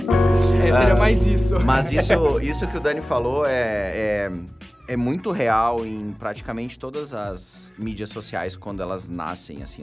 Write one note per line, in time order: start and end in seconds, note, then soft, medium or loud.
0.08 0.80 F#1 loud
0.08 2.95 A#3 medium
0.08 2.96 F4 medium
0.08 2.97 F#4 medium
0.14 2.98 C#5 medium
0.84 1.17 G#1 medium
1.20 1.53 G#1 medium
1.56 1.74 A#1 medium
1.92 2.11 G#1 medium
2.13 2.27 A#1 medium
2.29 2.81 A#1 medium
2.49 2.64 F#5 medium
2.49 2.64 A#5 medium
2.64 2.84 F5 medium
2.64 2.83 G#5 medium
2.84 3.19 D#5 medium
2.84 3.19 F#5 medium
2.97 3.69 D#2 loud
2.97 5.84 A#3 medium
2.97 5.85 D#4 medium
3.01 5.86 F#4 medium
3.01 5.87 C#5 medium
3.74 4.06 C#2 medium
4.10 4.42 C#2 medium
4.46 4.64 D#2 medium
4.82 5.00 C#2 medium
5.02 5.16 D#2 medium
5.17 5.70 D#2 medium
5.17 5.36 A#5 medium
5.37 5.53 F5 soft
5.37 5.52 F#5 medium
5.37 5.52 G#5 medium
5.53 5.73 D#5 medium
5.53 5.73 F#5 medium
5.53 5.73 A#5 medium
5.74 6.08 D#5 soft
5.74 6.08 F#5 medium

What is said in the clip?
É, seria Ah, mais isso. Mas isso, isso que o Dani falou é, é, é muito real em praticamente todas as mídias sociais quando elas nascem, assim.